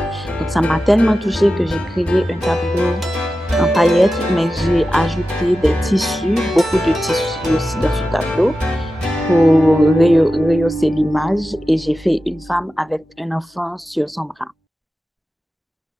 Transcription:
0.25 1.11 C2 medium
0.25 0.47 C3 medium
0.25 0.47 E3 medium
0.25 0.47 G3 medium
0.25 0.48 C4 medium
0.25 0.47 E4 medium
0.25 0.48 A4 medium
0.62 0.73 C3 medium
0.62 0.73 E3 medium
0.62 0.73 G3 medium
0.62 0.73 C4 medium
0.62 0.74 E4 medium
0.62 0.74 A4 medium
0.98 1.09 C3 medium
0.98 1.09 E3 medium
0.98 1.09 G3 medium
0.98 1.09 C4 medium
0.98 1.09 E4 medium
0.98 1.09 A4 medium
1.33 1.62 F2 medium
1.33 1.55 F3 medium
1.33 1.55 C4 medium
1.33 1.55 D#4 medium
1.33 1.55 A4 medium
1.69 2.00 G2 medium
1.69 1.81 F3 medium
1.69 1.81 C4 medium
1.69 1.81 D#4 medium
1.69 1.82 A4 medium
2.06 2.36 F2 medium
2.06 2.17 F3 medium
2.06 2.17 C4 medium
2.06 2.17 D#4 medium
2.06 2.17 A4 medium
2.41 3.27 E2 medium
2.41 2.62 E3 medium
2.41 2.62 G3 medium
2.41 2.63 B3 medium
2.41 2.63 D4 medium
2.41 2.63 E4 medium
2.41 2.63 G4 medium
2.41 2.63 B4 medium
2.41 2.75 B4 medium
2.77 2.88 E3 medium
2.77 2.88 G3 medium
2.77 2.89 B3 medium
2.77 2.89 D4 medium
2.77 2.88 E4 medium
2.77 2.89 G4 medium
2.77 2.88 B4 medium
3.02 3.34 E5 loud
3.13 3.25 E3 medium
3.13 3.24 G3 medium
3.13 3.25 B3 medium
3.13 3.25 D4 medium
3.13 3.24 E4 medium
3.13 3.25 G4 medium
3.13 3.25 B4 medium
3.48 4.35 D2 medium
3.48 3.70 D3 medium
3.48 3.71 A3 medium
3.48 3.71 C4 medium
3.48 3.71 F#4 medium
3.48 3.71 A4 medium
3.48 3.73 D5 medium
3.75 3.87 C5 medium
3.86 3.96 D3 medium
3.86 3.96 A3 medium
3.86 3.96 C4 medium
3.86 3.97 F#4 medium
3.86 3.96 A4 medium
3.86 4.00 B4 medium
4.02 4.09 G#4 medium
4.12 4.43 A4 medium
4.21 4.32 D3 medium
4.21 4.32 A3 medium
4.21 4.32 C4 medium
4.21 4.32 F#4 medium
4.21 4.33 A4 medium
4.56 5.42 G1 medium
4.56 4.78 D3 medium
4.56 4.78 F#3 medium
4.56 4.78 B3 medium
4.56 4.78 D4 medium
4.56 4.79 G4 medium
4.93 5.04 D3 medium
4.93 5.04 F#3 medium
4.93 5.04 B3 medium
4.93 5.04 D4 medium
4.93 5.04 G4 medium
5.29 5.40 D3 medium
5.29 5.40 F#3 medium
5.29 5.40 B3 medium
5.29 5.40 D4 medium
5.29 5.40 G4 medium
5.64 6.50 D2 medium
5.64 5.85 D3 medium
5.64 5.86 F#3 medium
5.64 5.86 B3 medium
5.64 5.86 D4 medium
5.64 5.86 G4 medium
6.01 6.12 D3 medium
6.01 6.12 F#3 medium
6.01 6.12 B3 medium
6.01 6.12 D4 loud
6.01 6.12 G4 medium
6.36 6.47 D3 medium
6.36 6.47 F#3 medium
6.36 6.48 B3 medium
6.36 6.48 D4 medium
6.36 6.58 F#4 medium
6.36 6.48 G4 medium
6.58 6.94 A4 medium
6.71 7.30 A1 medium
6.71 6.93 E3 medium
6.71 6.94 G3 medium
6.71 6.94 C4 medium
6.71 6.94 E4 medium
6.71 6.94 A4 medium
6.95 7.08 G4 medium
7.09 7.20 E3 medium
7.09 7.20 G3 medium
7.09 7.20 C4 medium
7.09 7.20 E4 medium
7.09 7.20 A4 medium
7.09 7.44 B4 medium
7.44 7.74 B1 medium
7.44 7.56 B2 medium
7.44 7.56 F#3 medium
7.44 7.56 A3 medium
7.44 7.57 D4 medium
7.44 7.57 F#4 medium
7.44 8.82 A4 medium
7.44 7.56 B4 medium
7.80 8.43 A1 medium
7.80 8.05 E3 medium
7.80 8.05 G3 medium
7.80 8.05 C4 medium
7.80 8.05 E4 medium
7.80 8.05 A4 medium
8.20 8.32 E3 medium
8.20 8.33 G3 medium
8.20 8.33 C4 medium
8.20 8.33 E4 medium
8.20 8.33 A4 medium
8.60 8.93 D2 medium
8.60 8.73 D3 medium
8.60 8.73 A3 medium
8.60 8.73 C4 medium
8.60 8.73 F#4 medium
8.60 8.73 A4 medium
9.01 12.58 G1 medium
9.01 12.62 G2 medium
9.01 12.62 D3 medium
9.01 12.64 B3 medium
9.01 12.65 D4 medium
9.01 12.60 G4 medium
9.01 12.65 G4 medium

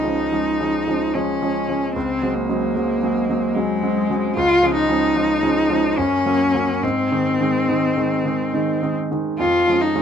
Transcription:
0.00 1.96 C#2 soft
0.00 0.04 F3 soft
0.00 0.05 G#3 soft
0.00 0.05 C#4 soft
0.00 1.15 D#4 soft
0.04 0.29 F3 soft
0.04 0.29 G#3 soft
0.04 0.29 C#4 soft
0.32 0.57 F3 soft
0.32 0.57 G#3 soft
0.32 0.57 C#4 soft
0.60 0.85 F3 soft
0.60 0.85 G#3 soft
0.60 0.85 C#4 soft
0.88 1.12 F3 soft
0.88 1.12 G#3 soft
0.88 1.12 C#4 soft
1.13 1.39 F3 soft
1.13 1.39 G#3 soft
1.13 1.93 C#4 soft
1.13 1.39 C#4 soft
1.42 1.66 F3 soft
1.42 1.66 G#3 soft
1.42 1.66 C#4 soft
1.69 1.92 F3 soft
1.69 1.93 G#3 soft
1.69 1.93 C#4 soft
1.94 2.21 C#2 soft
1.94 2.35 C4 medium
2.22 2.46 F#3 soft
2.22 2.46 G#3 soft
2.22 2.46 C4 soft
2.34 3.56 A#3 soft
2.49 2.73 F#3 soft
2.49 2.73 G#3 soft
2.49 2.73 C4 soft
2.76 2.99 F#3 soft
2.76 2.99 G#3 soft
2.76 3.00 C4 soft
3.03 3.26 F#3 soft
3.03 3.26 G#3 soft
3.03 3.26 C4 soft
3.30 3.53 F#3 soft
3.30 3.53 G#3 soft
3.30 3.53 C4 soft
3.54 3.80 F#3 soft
3.54 4.35 G#3 medium
3.54 3.80 G#3 soft
3.54 3.80 C4 soft
3.83 4.07 F#3 soft
3.83 4.07 G#3 soft
3.83 4.07 C4 soft
4.10 4.33 F#3 soft
4.10 4.34 G#3 soft
4.10 4.34 C4 soft
4.36 4.62 C#2 soft
4.36 4.74 F4 medium
4.63 4.86 F3 soft
4.63 4.86 G#3 soft
4.63 4.86 C#4 soft
4.75 5.99 D#4 medium
4.89 5.12 F3 soft
4.89 5.12 G#3 soft
4.89 5.13 C#4 soft
5.15 5.39 F3 soft
5.15 5.39 G#3 soft
5.15 5.40 C#4 soft
5.43 5.67 F3 soft
5.43 5.67 G#3 soft
5.43 5.67 C#4 soft
5.70 5.95 F3 soft
5.70 5.95 G#3 soft
5.70 5.95 C#4 soft
5.97 6.25 F#2 soft
5.97 6.84 C#4 medium
6.26 6.51 F#3 soft
6.26 6.51 A#3 soft
6.26 6.52 C#4 soft
6.54 6.80 F#3 soft
6.54 6.80 A#3 soft
6.54 6.80 C#4 soft
6.82 7.10 G#2 soft
6.82 8.97 C4 medium
7.11 7.37 D#3 soft
7.11 7.38 G#3 soft
7.11 7.38 D#4 soft
7.40 7.66 D#3 soft
7.40 7.66 G#3 soft
7.40 7.66 D#4 soft
7.68 7.94 D#3 soft
7.68 7.94 G#3 soft
7.68 7.94 D#4 soft
7.97 8.22 D#3 soft
7.97 8.23 G#3 soft
7.97 8.23 D#4 soft
8.24 8.50 D#3 soft
8.24 8.51 G#3 soft
8.24 8.51 D#4 soft
8.53 8.79 D#3 soft
8.53 8.80 G#3 soft
8.53 8.80 D#4 soft
8.82 9.08 D#3 soft
8.82 9.08 G#3 soft
8.82 9.09 D#4 soft
9.11 9.36 D#3 soft
9.11 9.37 G#3 soft
9.11 9.37 D#4 soft
9.39 9.66 F2 soft
9.39 9.83 F4 medium
9.68 9.92 F3 soft
9.68 9.93 G#3 soft
9.68 9.93 C#4 soft
9.81 10.01 D#4 soft
9.96 10.01 F3 soft
9.96 10.01 G#3 soft
9.96 10.01 C#4 soft

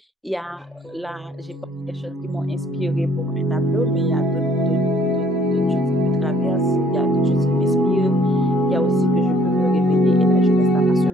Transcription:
0.39 11.10 C#3 medium
0.84 2.64 B4 soft
1.34 11.10 F#3 medium
2.10 11.10 G#4 medium
2.36 11.10 B3 medium
2.74 8.31 E4 medium
6.75 8.55 A#4 soft
8.04 11.10 F#4 medium
9.93 11.10 F#4 soft

